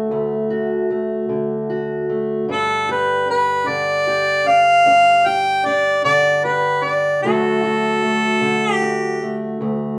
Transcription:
0.00 1.28 D3 medium
0.00 2.49 F#3 medium
0.00 0.10 A3 medium
0.00 0.49 F#4 medium
0.11 2.48 D2 medium
0.11 0.89 A3 medium
0.50 1.69 F#4 medium
0.91 2.08 A3 medium
1.29 3.66 D3 medium
1.70 2.44 F#4 medium
2.10 2.49 A3 medium
2.49 4.85 G2 medium
2.49 3.28 D4 medium
2.49 2.87 A4 medium
2.89 4.06 G4 medium
2.89 3.27 B4 medium
3.29 4.46 D4 medium
3.29 3.69 B4 medium
3.67 6.04 D3 medium
3.67 4.49 D5 medium
4.07 5.25 G4 medium
4.47 4.86 D4 medium
4.47 5.28 F5 loud
4.86 7.19 G2 medium
4.86 5.66 D4 medium
5.26 6.44 G4 medium
5.26 5.67 G5 loud
5.66 6.84 D4 medium
5.66 6.03 D5 medium
6.04 7.23 D3 medium
6.04 6.45 D5 loud
6.44 7.19 G4 medium
6.44 6.85 B4 medium
6.83 7.25 D4 medium
6.83 7.22 D5 medium
7.22 9.59 D2 medium
7.22 8.40 D3 medium
7.22 9.98 F#3 medium
7.22 8.01 A3 medium
7.22 8.73 A4 medium
7.26 7.63 F#4 medium
7.64 8.80 F#4 medium
8.03 9.21 A3 medium
8.41 9.98 D3 medium
8.73 9.57 G4 medium
8.82 9.98 F#4 medium
9.22 9.60 A3 soft
9.61 9.98 D2 medium
9.61 9.98 A3 medium

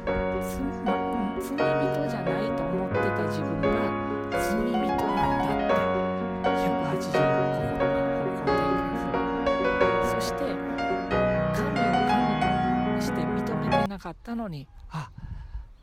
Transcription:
0.00 0.12 C#3 soft
0.00 0.12 F#3 soft
0.00 0.12 A#3 soft
0.00 0.08 A#4 soft
0.07 1.57 F#2 medium
0.07 0.85 F#4 medium
0.07 0.85 A#4 medium
0.07 0.86 C#5 medium
0.35 0.78 F#3 soft
0.62 1.04 A#3 soft
0.86 1.28 C#4 soft
0.86 1.56 A#4 medium
0.86 1.56 C#5 medium
0.86 1.59 F#5 medium
1.13 1.51 A#3 soft
1.37 1.74 F#3 soft
1.58 1.97 C#3 soft
1.58 2.24 F#4 medium
1.58 2.24 A#4 medium
1.58 2.27 D#5 medium
1.84 2.20 F#3 soft
2.06 2.42 A#3 soft
2.27 2.64 C#4 soft
2.27 2.92 F#4 soft
2.27 2.92 A#4 medium
2.27 2.95 C#5 medium
2.50 2.87 A#3 soft
2.73 2.96 F#3 medium
2.91 4.29 G#2 medium
2.91 3.65 B4 medium
2.96 3.62 F4 medium
2.96 3.62 G#4 medium
3.18 3.56 G#3 soft
3.41 3.79 C#4 soft
3.63 4.03 G#3 medium
3.63 4.30 F4 medium
3.63 4.30 G#4 medium
3.63 4.32 C#5 medium
3.88 4.26 C#4 medium
4.10 4.48 G#3 soft
4.32 4.71 F3 medium
4.32 4.72 B4 medium
4.32 4.72 C#5 medium
4.32 4.75 F5 medium
4.57 4.94 G#3 soft
4.74 4.89 F#5 medium
4.80 5.16 C#4 medium
4.89 5.01 G#5 medium
4.98 5.39 G#3 soft
4.98 5.09 A#5 medium
5.08 5.18 B5 medium
5.17 5.25 G#5 medium
5.23 5.62 C#4 soft
5.23 5.32 A#5 medium
5.31 5.41 G#5 medium
5.40 5.50 F#5 medium
5.49 5.72 G#3 medium
5.49 5.61 F5 medium
5.59 5.71 D#5 medium
5.69 7.10 F#2 medium
5.69 6.41 F#4 medium
5.69 6.41 A#4 medium
5.69 6.44 C#5 medium
5.95 6.35 F#3 soft
6.21 6.60 A#3 soft
6.44 6.83 C#4 medium
6.44 7.11 A#4 medium
6.44 7.11 C#5 medium
6.44 7.14 F#5 medium
6.70 7.06 A#3 medium
6.92 7.29 F#3 soft
7.14 7.51 C#3 medium
7.14 7.78 F#4 medium
7.14 7.78 A#4 medium
7.14 7.82 D#5 medium
7.37 7.73 F#3 medium
7.60 7.96 A#3 medium
7.80 8.17 C#4 medium
7.80 8.44 F#4 medium
7.80 8.45 A#4 medium
7.80 8.48 C#5 medium
8.05 8.40 A#3 soft
8.25 8.48 F#3 medium
8.47 9.76 A#1 medium
8.47 9.11 C#4 medium
8.47 9.14 G#4 medium
8.70 9.06 F#3 medium
8.93 9.28 A#3 medium
9.14 9.45 C#4 medium
9.14 9.45 F#4 medium
9.14 9.47 A#4 medium
9.37 9.72 A#3 medium
9.46 9.63 C#5 medium
9.59 9.94 F#3 medium
9.64 9.80 B4 medium
9.81 11.08 A#1 medium
9.81 10.75 F#4 medium
9.81 10.75 A#4 medium
9.81 10.78 C#5 medium
10.04 10.38 A#2 medium
10.25 10.60 A#3 medium
10.47 10.81 C#4 medium
10.68 11.03 A#3 medium
10.78 11.11 F5 medium
10.90 11.12 F#3 medium
11.11 12.38 B1 medium
11.11 11.73 G#4 medium
11.11 11.73 B4 medium
11.11 11.77 D#5 medium
11.34 11.69 D#3 medium
11.57 11.91 G#3 medium
11.76 12.12 B3 medium
11.76 11.93 F5 loud
11.93 12.10 F#5 medium
12.00 12.34 G#3 medium
12.09 12.42 G#5 medium
12.21 12.55 D#3 medium
12.41 13.66 B1 medium
12.41 13.72 F#5 loud
12.64 12.98 B2 soft
12.86 13.21 G#3 medium
13.07 13.42 B3 medium
13.28 13.64 G#3 medium
13.50 13.72 D#3 medium
13.67 13.86 B1 medium
13.72 13.86 C#5 medium
13.72 13.86 F5 medium
13.72 13.86 G#5 medium

